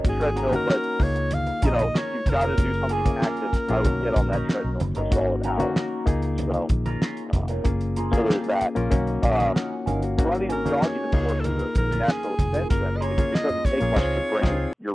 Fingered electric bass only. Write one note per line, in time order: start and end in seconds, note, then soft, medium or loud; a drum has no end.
0.05 0.54 G#1 loud
1.00 1.50 C#2 loud
1.63 1.88 A#1 medium
2.26 2.51 F1 medium
2.58 3.08 F#1 loud
3.53 muted fingered electric bass stroke medium
3.70 3.85 A#1 medium
3.85 4.10 B1 loud
4.16 4.41 A#1 medium
4.64 4.77 B1 medium
4.81 4.93 F#1 medium
4.97 5.09 G1 medium
5.12 5.62 G#1 loud
6.07 6.57 C#2 loud
6.70 6.95 A#1 medium
7.33 7.58 F1 medium
7.65 8.15 F#1 medium
8.61 muted fingered electric bass stroke soft
8.77 8.89 A#1 medium
8.92 9.17 B1 loud
9.23 9.48 A#1 medium
9.87 10.19 G1 medium
10.19 10.68 G#1 medium
11.13 11.62 C#2 loud
11.76 12.01 A#1 loud
12.39 12.64 F1 medium
12.71 13.20 F#1 loud
13.65 muted fingered electric bass stroke soft
13.81 13.96 A#1 medium
13.97 14.18 C#2 medium
14.44 14.65 C#2 loud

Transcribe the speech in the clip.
the treadmill, but you know, if you've got to do something active, I would get on that treadmill for a solid hour. So, um, so there's that. Um, running and jogging, of course, is a is a natural extension. I mean, it, it doesn't take much to bring your